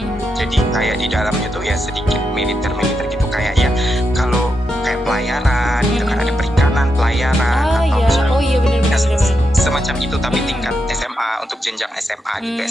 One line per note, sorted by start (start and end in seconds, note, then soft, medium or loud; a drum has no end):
0.00 0.54 F#1 medium
0.00 0.20 F#3 medium
0.00 0.18 G#3 medium
0.00 0.19 A#3 medium
0.00 0.50 A#3 medium
0.00 0.19 C#4 medium
0.00 0.50 C#4 medium
0.00 0.18 F#4 medium
0.00 0.50 F#4 medium
0.00 0.22 G#4 medium
0.00 0.55 A#4 medium
0.00 6.54 F#5 medium
0.00 0.54 C#6 medium
0.19 0.56 F#3 soft
0.19 0.57 A#3 soft
0.19 0.56 A#3 medium
0.19 0.57 C#4 medium
0.19 0.57 F#4 soft
0.19 tambourine medium
0.23 0.59 A#4 medium
0.39 floor tom medium
0.39 tambourine soft
0.56 1.10 G#1 loud
0.56 1.66 G#2 medium
0.56 1.66 D#3 medium
0.56 1.99 F#3 medium
0.56 0.94 G#3 medium
0.56 2.00 G#3 medium
0.56 0.95 B3 medium
0.56 2.00 B3 medium
0.56 1.66 B3 medium
0.56 0.95 D#4 medium
0.56 2.00 D#4 medium
0.56 0.93 F#4 medium
0.56 3.54 G#4 medium
0.56 2.00 G#4 medium
0.56 1.67 B4 medium
0.56 3.54 B5 medium
0.56 kick loud
0.56 floor tom loud
0.56 tambourine soft
0.94 1.31 B3 soft
0.94 1.32 D#4 soft
0.94 1.32 F#4 soft
0.94 tambourine soft
1.13 1.66 G#1 medium
1.13 floor tom medium
1.31 2.05 G#3 medium
1.31 2.06 B3 medium
1.31 2.07 D#4 medium
1.31 2.07 F#4 medium
1.31 snare loud
1.31 tambourine medium
1.69 2.40 G#1 loud
1.69 floor tom medium
1.69 tambourine soft
1.89 tambourine soft
2.06 3.49 F#3 medium
2.06 2.80 G#3 medium
2.06 3.49 G#3 medium
2.06 2.82 B3 medium
2.06 3.50 B3 medium
2.06 2.83 D#4 medium
2.06 3.50 D#4 medium
2.06 2.79 D#4 medium
2.06 2.83 F#4 medium
2.06 3.50 G#4 medium
2.06 2.82 D#5 loud
2.06 kick medium
2.06 tambourine soft
2.44 3.22 G#1 loud
2.44 tambourine medium
2.63 floor tom medium
2.81 3.19 G#3 medium
2.81 3.19 B3 medium
2.81 3.54 C#4 medium
2.81 3.19 D#4 medium
2.81 3.17 F#4 medium
2.81 3.57 C#5 loud
2.81 snare loud
2.81 tambourine medium
3.18 3.55 F#1 medium
3.18 3.56 B3 soft
3.18 3.57 D#4 medium
3.18 3.56 F#4 medium
3.18 kick medium
3.18 tambourine soft
3.39 floor tom medium
3.39 tambourine soft
3.56 4.66 B1 medium
3.56 4.32 B2 medium
3.56 4.66 B2 medium
3.56 4.30 F#3 medium
3.56 4.66 F#3 medium
3.56 4.32 B3 medium
3.56 4.67 B3 medium
3.56 4.32 D#4 medium
3.56 5.00 D#4 medium
3.56 4.33 F#4 medium
3.56 5.01 F#4 medium
3.56 4.69 B4 loud
3.56 6.55 D#5 medium
3.56 6.55 D#6 medium
3.56 kick medium
3.56 floor tom loud
3.56 tambourine medium
3.96 tambourine soft
4.14 floor tom medium
4.14 tambourine soft
4.31 5.06 F#3 medium
4.31 5.07 D#4 medium
4.31 5.07 F#4 medium
4.31 snare loud
4.31 tambourine medium
4.69 5.41 F#1 medium
4.69 5.05 A#3 medium
4.69 5.06 A#4 medium
4.69 tambourine soft
4.88 tambourine soft
5.06 5.80 F#3 medium
5.06 6.50 F#3 medium
5.06 5.81 B3 medium
5.06 5.79 B3 medium
5.06 6.50 D#4 medium
5.06 5.82 D#4 medium
5.06 5.83 F#4 medium
5.06 6.51 F#4 medium
5.06 5.84 B4 medium
5.06 tambourine soft
5.27 tambourine soft
5.45 6.53 A#1 loud
5.45 kick loud
5.45 tambourine soft
5.63 floor tom medium
5.81 6.19 F#3 medium
5.81 6.18 G#3 medium
5.81 6.20 B3 medium
5.81 6.19 D#4 medium
5.81 6.18 F#4 medium
5.81 6.20 G#4 medium
5.81 snare loud
5.81 tambourine medium
6.19 6.56 A#3 medium
6.19 6.58 D#4 medium
6.19 6.57 F#4 medium
6.19 6.57 A#4 medium
6.19 tambourine medium
6.39 floor tom medium
6.39 tambourine soft
6.56 7.10 C#2 loud
6.56 7.32 C#3 medium
6.56 7.66 C#3 medium
6.56 7.31 E3 medium
6.56 7.66 G#3 medium
6.56 7.67 B3 medium
6.56 7.99 C#4 medium
6.56 7.32 C#4 medium
6.56 8.00 E4 medium
6.56 7.33 E4 medium
6.56 8.00 G#4 medium
6.56 7.33 G#4 medium
6.56 7.66 B4 medium
6.56 9.54 C#5 medium
6.56 9.54 G#5 medium
6.56 9.54 E6 medium
6.56 kick loud
6.56 floor tom loud
6.56 tambourine medium
6.95 tambourine soft
7.14 7.66 C#2 medium
7.14 floor tom medium
7.14 tambourine soft
7.32 8.07 E3 medium
7.32 8.07 C#4 medium
7.32 8.07 E4 medium
7.32 8.08 G#4 medium
7.32 snare loud
7.32 tambourine medium
7.70 8.41 C#2 loud
7.70 floor tom medium
7.70 tambourine soft
7.90 tambourine soft
8.06 8.82 C#3 medium
8.06 8.81 E3 medium
8.06 9.49 C#4 medium
8.06 8.82 C#4 medium
8.06 8.61 C#4 medium
8.06 9.50 E4 medium
8.06 8.83 E4 medium
8.06 9.50 G#4 medium
8.06 8.83 G#4 medium
8.06 8.54 C#5 loud
8.06 kick medium
8.06 tambourine soft
8.27 tambourine soft
8.45 9.16 C#2 loud
8.45 tambourine medium
8.54 8.65 B4 loud
8.64 9.17 C#4 medium
8.64 9.21 C#5 loud
8.64 floor tom medium
8.82 9.20 E3 medium
8.82 9.20 C#4 medium
8.82 9.20 E4 medium
8.82 9.18 G#4 medium
8.82 snare loud
8.82 tambourine medium
9.19 9.55 C#2 loud
9.19 9.56 B3 medium
9.19 9.58 C#4 medium
9.19 9.58 E4 medium
9.19 9.57 G#4 medium
9.19 9.58 B4 medium
9.19 kick medium
9.19 tambourine medium
9.39 floor tom medium
9.39 tambourine soft
9.57 10.66 F#1 loud
9.57 10.32 F#2 medium
9.57 11.00 B2 medium
9.57 10.33 D#3 medium
9.57 10.31 F#3 medium
9.57 10.66 F#3 medium
9.57 10.33 B3 medium
9.57 9.76 C#4 medium
9.57 11.00 D#4 medium
9.57 10.33 D#4 medium
9.57 10.34 F#4 medium
9.57 11.01 F#4 medium
9.57 9.78 C#5 medium
9.57 11.03 D#5 medium
9.57 11.03 F#5 medium
9.57 11.03 D#6 medium
9.57 kick loud
9.57 floor tom loud
9.57 tambourine medium
9.78 9.95 B3 medium
9.78 9.95 B4 medium
9.95 10.30 C#4 medium
9.95 10.33 C#5 medium
9.95 tambourine soft
10.14 floor tom medium
10.14 tambourine soft
10.32 11.03 F#3 medium
10.32 10.68 B3 medium
10.32 11.03 D#4 medium
10.32 11.03 F#4 medium
10.32 10.71 B4 medium
10.32 snare loud
10.32 tambourine medium
10.70 11.03 D#1 medium
10.70 11.03 A#3 medium
10.70 11.03 A#4 medium
10.70 tambourine soft